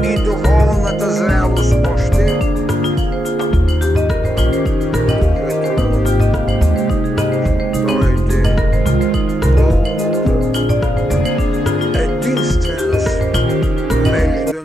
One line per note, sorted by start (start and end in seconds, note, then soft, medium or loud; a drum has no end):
0.00 1.27 D#3 medium
0.00 1.27 G#3 medium
0.00 1.27 F4 medium
0.00 0.15 C5 medium
0.00 cabasa soft
0.16 0.31 D#4 medium
0.16 kick medium
0.16 cabasa soft
0.16 claves medium
0.32 0.44 C5 medium
0.32 cabasa soft
0.44 0.64 C2 medium
0.44 0.58 A#4 medium
0.44 cross-stick medium
0.44 darbuka ka medium
0.44 cabasa medium
0.59 0.78 G#3 medium
0.59 0.78 D#4 medium
0.59 0.79 G4 medium
0.59 0.67 D#5 medium
0.59 darbuka dum medium
0.59 cabasa soft
0.72 0.83 F1 medium
0.72 0.86 F5 medium
0.72 kick loud
0.72 cabasa soft
0.87 0.99 C5 loud
0.87 claves medium
0.99 1.25 G#3 medium
0.99 1.26 D#4 medium
0.99 1.26 G#4 medium
0.99 1.14 D#5 medium
0.99 cabasa medium
1.16 1.28 C5 medium
1.16 darbuka ka medium
1.16 cabasa soft
1.27 2.06 A#1 medium
1.27 3.51 D3 medium
1.27 3.51 A#3 medium
1.27 1.53 C4 medium
1.27 1.54 D4 medium
1.27 1.43 D4 medium
1.27 3.51 G#4 medium
1.27 1.54 G#4 loud
1.27 kick loud
1.27 cabasa soft
1.43 1.56 C5 medium
1.43 darbuka ka soft
1.43 cabasa soft
1.54 3.50 C4 medium
1.54 3.51 D4 medium
1.54 1.65 F4 medium
1.54 3.52 G#4 medium
1.54 darbuka tek medium
1.54 cabasa medium
1.54 claves medium
1.71 1.79 D5 loud
1.71 darbuka tek medium
1.71 darbuka dum medium
1.71 cabasa soft
1.85 1.98 F5 medium
1.85 kick loud
1.85 cross-stick medium
1.85 cabasa soft
1.99 2.12 C5 medium
1.99 darbuka dum medium
1.99 cabasa soft
2.12 2.22 F1 medium
2.12 2.26 D5 medium
2.12 darbuka tek medium
2.12 cabasa medium
2.27 2.40 C5 medium
2.27 cabasa soft
2.27 claves medium
2.41 2.55 D4 medium
2.41 kick loud
2.41 cabasa soft
2.56 2.68 G#4 medium
2.56 cabasa soft
2.69 2.78 F4 medium
2.69 cross-stick medium
2.69 darbuka dum medium
2.69 cabasa medium
2.84 2.97 F4 medium
2.84 cabasa soft
2.97 3.11 F5 medium
2.97 kick loud
2.97 cabasa soft
2.97 claves medium
3.12 3.24 C5 medium
3.25 3.39 F4 medium
3.25 darbuka ka soft
3.25 cabasa medium
3.39 3.52 F4 medium
3.39 darbuka tek medium
3.39 cabasa soft
3.52 4.30 D#2 medium
3.52 5.75 D#3 medium
3.52 5.75 C#4 medium
3.52 3.67 F4 medium
3.52 7.98 G4 medium
3.52 kick loud
3.52 cabasa soft
3.68 3.81 C5 medium
3.68 darbuka ka soft
3.68 cabasa soft
3.68 claves medium
3.81 3.90 G4 medium
3.81 darbuka tek medium
3.81 cabasa medium
3.95 4.04 D#5 loud
3.95 darbuka tek medium
3.95 darbuka dum medium
3.95 cabasa soft
4.09 4.23 A#4 loud
4.09 kick loud
4.09 cross-stick medium
4.09 cabasa soft
4.24 4.36 C5 medium
4.24 darbuka dum medium
4.24 cabasa soft
4.37 4.47 A#1 medium
4.37 4.51 F4 loud
4.37 darbuka tek medium
4.37 cabasa medium
4.37 claves medium
4.53 4.64 C5 medium
4.53 cabasa soft
4.66 4.80 D#4 medium
4.66 kick loud
4.66 cabasa soft
4.81 4.93 C5 medium
4.81 cabasa soft
4.92 5.13 A#1 medium
4.92 5.07 A#4 medium
4.92 cross-stick medium
4.92 darbuka ka soft
4.92 cabasa medium
5.08 5.27 C#4 medium
5.08 5.27 F4 medium
5.08 5.28 G4 medium
5.08 5.16 D#5 medium
5.08 darbuka dum medium
5.08 cabasa soft
5.08 claves medium
5.21 5.31 D#2 medium
5.21 5.35 F5 medium
5.21 kick loud
5.21 cabasa soft
5.36 5.48 C5 medium
5.49 5.74 C#4 medium
5.49 5.75 F4 medium
5.49 5.75 A#4 medium
5.49 5.63 D#5 medium
5.49 cabasa medium
5.64 5.76 C5 medium
5.64 darbuka ka soft
5.64 cabasa soft
5.77 6.55 G#1 medium
5.77 8.00 C3 medium
5.77 8.00 G#3 medium
5.77 6.02 A#3 medium
5.77 6.03 C4 medium
5.77 5.92 D#4 medium
5.77 6.03 G4 loud
5.77 kick loud
5.77 cabasa soft
5.77 claves medium
5.91 6.05 C5 medium
5.91 darbuka ka soft
5.91 cabasa soft
6.04 7.70 A#3 medium
6.04 7.71 C4 medium
6.04 6.14 F4 medium
6.04 7.72 G5 medium
6.04 darbuka tek medium
6.04 cabasa medium
6.20 6.28 D#5 medium
6.20 darbuka tek medium
6.20 darbuka dum medium
6.20 cabasa soft
6.34 6.47 F5 medium
6.34 kick loud
6.34 cross-stick medium
6.34 cabasa soft
6.47 6.60 C5 medium
6.47 darbuka dum medium
6.47 cabasa soft
6.47 claves medium
6.61 6.71 D#2 medium
6.61 6.75 D#5 medium
6.61 darbuka tek medium
6.61 cabasa medium
6.76 6.88 C5 medium
6.76 cabasa soft
6.89 7.04 D#4 medium
6.89 kick loud
6.89 cabasa soft
7.04 7.16 G#4 medium
7.04 cabasa soft
7.17 7.32 D#5 medium
7.17 cross-stick medium
7.17 darbuka dum medium
7.17 cabasa medium
7.17 claves medium
7.32 7.44 C5 medium
7.32 cabasa soft
7.45 7.56 D#2 loud
7.45 7.59 C5 loud
7.45 kick loud
7.45 cabasa soft
7.60 7.73 C5 loud
7.73 7.84 C2 medium
7.73 7.87 D#4 medium
7.73 darbuka ka soft
7.73 cabasa medium
7.88 8.01 C4 medium
7.88 darbuka tek medium
7.88 cabasa soft
7.88 claves medium
8.01 8.79 F1 medium
8.01 10.24 D#3 medium
8.01 10.24 G#3 medium
8.01 8.16 F4 medium
8.01 10.24 F4 medium
8.01 kick loud
8.01 cabasa soft
8.16 8.29 C5 medium
8.16 darbuka ka medium
8.16 cabasa soft
8.29 8.38 G#4 medium
8.29 darbuka tek medium
8.29 cabasa medium
8.44 8.52 D#5 medium
8.44 darbuka tek medium
8.44 darbuka dum medium
8.44 cabasa soft
8.44 claves medium
8.58 8.71 A#4 loud
8.58 kick loud
8.58 cross-stick medium
8.58 cabasa soft
8.72 8.85 C5 medium
8.72 darbuka dum medium
8.72 cabasa soft
8.86 8.96 C2 medium
8.86 8.99 F4 loud
8.86 darbuka tek medium
8.86 cabasa medium
9.01 9.13 C5 medium
9.01 cabasa soft
9.14 9.28 D#4 medium
9.14 kick medium
9.14 cabasa soft
9.14 claves medium
9.29 9.41 C5 medium
9.29 cabasa soft
9.41 9.61 C2 medium
9.41 9.56 A#4 medium
9.41 cross-stick medium
9.41 darbuka ka soft
9.41 cabasa medium
9.56 9.75 G#3 medium
9.56 9.76 D#4 medium
9.56 9.76 G4 medium
9.56 9.65 D#5 medium
9.56 darbuka dum medium
9.56 cabasa soft
9.70 9.80 F1 medium
9.70 9.84 F5 medium
9.70 kick medium
9.70 cabasa soft
9.85 9.97 C5 loud
9.85 claves medium
9.98 10.23 G#3 medium
9.98 10.23 D#4 medium
9.98 10.24 G#4 medium
9.98 10.12 D#5 medium
9.98 cabasa medium
10.13 10.25 C5 medium
10.13 darbuka ka medium
10.13 cabasa soft
10.25 11.03 A#1 medium
10.25 12.49 D3 medium
10.25 12.48 A#3 medium
10.25 10.50 C4 medium
10.25 10.51 D4 medium
10.25 10.40 D4 medium
10.25 12.48 G#4 medium
10.25 10.52 G#4 loud
10.25 kick loud
10.25 cabasa soft
10.41 10.54 C5 medium
10.41 darbuka ka soft
10.41 cabasa soft
10.52 12.48 C4 medium
10.52 12.49 D4 medium
10.52 10.63 F4 medium
10.52 darbuka tek medium
10.52 cabasa medium
10.52 claves medium
10.56 12.50 G#4 medium
10.69 10.77 D5 loud
10.69 darbuka tek medium
10.69 darbuka dum medium
10.69 cabasa soft
10.82 10.96 F5 medium
10.82 kick medium
10.82 cross-stick medium
10.82 cabasa soft
10.96 11.09 C5 medium
10.96 darbuka dum medium
10.96 cabasa soft
11.10 11.20 F1 loud
11.10 11.24 D5 medium
11.10 darbuka tek medium
11.10 cabasa medium
11.25 11.37 C5 medium
11.25 cabasa soft
11.25 claves medium
11.38 11.52 D4 medium
11.38 kick medium
11.38 cabasa soft
11.53 11.65 G#4 medium
11.53 cabasa soft
11.66 11.75 F4 loud
11.66 cross-stick medium
11.66 darbuka dum medium
11.66 cabasa medium
11.81 11.94 F4 loud
11.81 cabasa soft
11.94 12.08 F5 medium
11.94 kick medium
11.94 cabasa soft
11.94 claves medium
12.09 12.21 C5 medium
12.22 12.36 F4 medium
12.22 darbuka ka soft
12.22 cabasa medium
12.37 12.49 F4 loud
12.37 darbuka tek medium
12.37 cabasa soft
12.50 13.28 D#2 medium
12.50 14.52 D#3 medium
12.50 14.52 C#4 medium
12.50 12.64 F4 medium
12.50 14.52 G4 medium
12.50 kick loud
12.50 cabasa soft
12.65 12.78 C5 medium
12.65 darbuka ka soft
12.65 cabasa soft
12.65 claves medium
12.78 12.87 G4 loud
12.78 darbuka tek medium
12.78 cabasa medium
12.93 13.01 D#5 loud
12.93 darbuka tek medium
12.93 darbuka dum medium
12.93 cabasa soft
13.06 13.20 A#4 loud
13.06 kick loud
13.06 cross-stick medium
13.06 cabasa soft
13.21 13.33 C5 medium
13.21 darbuka dum medium
13.21 cabasa soft
13.34 13.44 A#1 loud
13.34 13.48 F4 loud
13.34 darbuka tek medium
13.34 cabasa medium
13.34 claves medium
13.49 13.61 C5 medium
13.49 cabasa soft
13.63 13.77 D#4 medium
13.63 kick medium
13.63 cabasa soft
13.78 13.90 C5 medium
13.78 cabasa soft
13.90 14.10 A#1 medium
13.90 14.04 A#4 loud
13.90 cross-stick medium
13.90 darbuka ka medium
13.90 cabasa medium
14.04 14.24 C#4 medium
14.04 14.24 F4 medium
14.04 14.25 G4 medium
14.04 14.13 D#5 loud
14.04 darbuka dum medium
14.04 cabasa soft
14.04 claves medium
14.18 14.29 D#2 loud
14.18 14.32 F5 medium
14.18 kick medium
14.18 cabasa soft
14.34 14.46 C5 loud
14.45 14.52 C#4 medium
14.45 14.52 F4 medium
14.45 14.52 A#4 medium
14.45 14.52 D#5 medium
14.45 cabasa medium